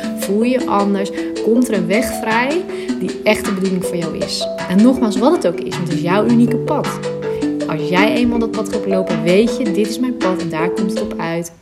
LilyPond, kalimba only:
<<
  \new Staff \with { instrumentName = "Kalimba" } { \time 12/8 \key g \major \tempo 4. = 106 <d'' e''>8 c''8 b'4 c''8 b'4 a'8 c''4 e''8 fis''8~ | fis''8 g'8 fis'4 g'8 fis'4 g'8 b'4 d''8 e''8~ | e''8 g'8 fis'4 g'8 fis'4 d'8 fis'4 a'8 b'8~ | b'8 b'8 a'4 d''8 a'4. g'4 b'8 e''8~ |
e''8 c''8 b'4. r4. a'4 c''4 | }
  \new Staff \with { instrumentName = "Kalimba" } { \time 12/8 \key g \major a4 r8 e'4 r8 e'4 r8 a4 r8 | e4 r8 b4 r8 g4 r8 g4 r8 | e4 r8 b4 r8 d4 r8 d4 r8 | g4 r8 d'4 r8 d'4 r8 g4 r8 |
a4 r8 e'4 r8 e'4 r8 a4 r8 | }
>>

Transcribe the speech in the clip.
Voel je je anders. Komt er een weg vrij die echt de bedoeling voor jou is. En nogmaals, wat het ook is. Want het is jouw unieke pad. Als jij eenmaal dat pad gaat lopen, weet je, dit is mijn pad en daar komt het op uit.